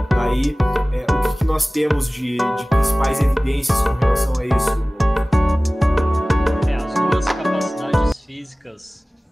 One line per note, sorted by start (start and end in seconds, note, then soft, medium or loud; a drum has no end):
0.11 0.49 G1 loud
0.11 0.33 G3 medium
0.11 0.33 F#4 medium
0.11 0.33 B4 loud
0.11 kick loud
0.44 closed hi-hat medium
0.60 0.98 G1 loud
0.60 0.82 G3 medium
0.60 0.82 F#4 medium
0.60 0.82 B4 medium
0.60 kick medium
0.76 cross-stick loud
1.08 1.34 F#1 medium
1.08 1.31 G3 medium
1.08 1.31 F#4 medium
1.08 1.31 B4 medium
1.08 kick medium
1.08 cross-stick medium
1.08 closed hi-hat medium
1.25 cross-stick medium
1.41 kick medium
1.74 closed hi-hat medium
1.90 kick medium
1.90 cross-stick medium
2.39 2.61 G3 medium
2.39 2.61 F#4 medium
2.39 2.61 B4 medium
2.39 closed hi-hat medium
2.71 3.09 A1 loud
2.71 3.32 A3 medium
2.71 3.32 G4 medium
2.71 3.32 C#5 loud
2.71 kick loud
3.04 closed hi-hat medium
3.21 3.58 A1 medium
3.21 kick medium
3.37 cross-stick medium
3.69 3.95 B1 loud
3.69 3.91 A3 medium
3.69 3.92 G4 medium
3.69 3.92 C#5 medium
3.69 kick loud
3.69 closed hi-hat medium
3.86 cross-stick medium
4.02 4.40 A1 loud
4.02 4.24 A3 medium
4.02 4.24 G4 medium
4.02 4.24 C#5 loud
4.02 kick medium
4.35 closed hi-hat medium
4.51 4.89 G1 medium
4.51 4.73 A3 medium
4.51 4.73 G4 medium
4.51 4.73 C#5 medium
4.51 kick medium
4.67 cross-stick medium
5.00 5.25 A1 medium
5.00 5.22 A3 medium
5.00 5.22 G4 medium
5.00 5.22 C#5 medium
5.00 kick medium
5.00 closed hi-hat medium
5.16 cross-stick medium
5.32 5.70 D2 loud
5.32 5.54 F#3 loud
5.32 7.91 A3 medium
5.32 5.55 D4 medium
5.32 7.91 D4 medium
5.32 7.91 E4 medium
5.32 7.91 F#4 medium
5.32 7.91 C#5 medium
5.32 5.55 C#5 loud
5.32 kick loud
5.32 shaker medium
5.49 shaker soft
5.65 closed hi-hat medium
5.65 shaker medium
5.81 6.19 D2 loud
5.81 6.27 F#3 medium
5.81 6.27 D4 medium
5.81 6.27 C#5 medium
5.81 kick loud
5.81 shaker medium
5.98 cross-stick loud
5.98 high bongo medium
5.98 shaker medium
6.14 shaker medium
6.30 6.55 C#2 medium
6.30 6.60 F#3 medium
6.30 6.60 D4 medium
6.30 6.61 C#5 medium
6.30 kick loud
6.30 cross-stick loud
6.30 closed hi-hat medium
6.30 low bongo medium
6.30 shaker medium
6.47 cross-stick loud
6.47 high bongo medium
6.47 shaker medium
6.62 kick medium
6.62 high bongo medium
6.62 shaker medium
6.79 high bongo medium
6.79 shaker medium
6.95 7.17 F#3 medium
6.95 7.18 D4 medium
6.95 7.18 C#5 medium
6.95 closed hi-hat medium
6.95 shaker medium
7.12 kick medium
7.12 cross-stick loud
7.12 shaker medium
7.28 clap medium
7.28 shaker medium
7.44 7.66 F#3 medium
7.44 7.67 D4 medium
7.44 7.67 C#5 medium
7.44 high bongo medium
7.44 shaker soft
7.60 closed hi-hat medium
7.60 low bongo medium
7.60 shaker medium
7.77 shaker medium
7.93 8.12 B1 loud
7.93 8.12 A3 loud
7.93 8.12 A3 medium
7.93 8.12 B3 medium
7.93 8.12 D4 medium
7.93 8.12 B4 loud
7.93 kick loud
7.93 shaker medium